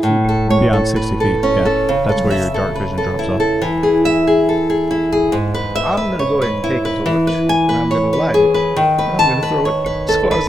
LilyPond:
\new Staff \with { instrumentName = "Nylon-string guitar" } { \time 2/4 \key a \major \tempo 4 = 69 << { r8 cis''8 r4 | r8 e''8 r4 | r8 e''8 r4 | r8 e''8 r4 |
\key e \major r8 gis''8 r4 | r8 a''8 r4 | } \\ { a,16 a'8 a'16 b'16 a'16 cis'16 a'16 | cis16 a'8 a'16 b'16 a'16 e'16 a'16 | e16 gis'8 gis'16 a'16 gis'16 e'16 gis'16 | gis,16 b'8 b'16 cis''16 b'16 e'16 b'16 |
e16 b'8 b'16 cis''16 b'16 gis'16 b'16 | dis16 b'8 b'16 cis''16 b'16 a'16 b'16 | } >> }